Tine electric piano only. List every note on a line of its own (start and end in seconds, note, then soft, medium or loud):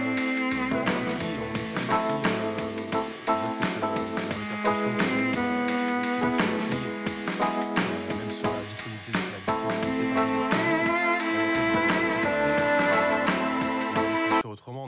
0.00 0.66 A3 medium
0.00 0.67 C4 medium
0.00 0.67 E4 medium
0.00 0.68 A4 loud
0.71 1.86 C3 medium
0.71 1.86 A3 medium
0.71 1.87 E4 medium
0.71 1.87 B4 medium
1.89 2.89 A3 loud
1.89 2.90 C4 medium
1.89 2.90 E4 medium
1.89 2.91 A4 loud
2.93 3.05 A3 medium
2.93 3.05 C4 medium
2.93 3.06 E4 medium
2.93 3.06 A4 medium
3.27 3.77 A3 medium
3.27 3.77 C4 medium
3.27 3.77 E4 medium
3.27 3.78 A4 loud
3.82 4.29 A3 medium
3.82 4.29 C4 medium
3.82 4.29 E4 medium
3.82 4.30 A4 medium
4.64 6.18 G#3 loud
4.64 6.19 E4 medium
4.64 6.19 G#4 loud
4.64 6.18 B4 medium
6.21 7.37 B3 medium
6.21 7.38 E4 medium
6.21 7.37 G#4 medium
6.21 7.38 B4 medium
7.39 8.40 G#3 loud
7.39 8.41 B3 medium
7.39 8.41 E4 medium
7.39 8.41 G#4 loud
8.44 8.56 G#3 medium
8.44 8.57 B3 medium
8.44 8.57 E4 medium
8.44 8.57 G#4 medium
9.48 10.13 A3 loud
9.48 10.13 C4 medium
9.48 10.14 E4 medium
9.48 10.14 A4 loud
10.15 11.69 A3 loud
10.15 11.69 C4 medium
10.15 11.71 A4 loud
10.15 11.70 E5 medium
11.73 12.89 A3 medium
11.73 12.89 C4 medium
11.73 12.90 E4 medium
11.73 12.90 B4 medium
12.91 13.92 A3 loud
12.91 13.92 C4 medium
12.91 13.93 E4 medium
12.91 13.93 A4 loud
13.96 14.08 A3 medium
13.96 14.08 C4 medium
13.96 14.09 E4 medium
13.96 14.09 A4 medium
14.31 14.41 A3 medium
14.31 14.41 C4 medium
14.31 14.41 E4 medium
14.31 14.41 A4 loud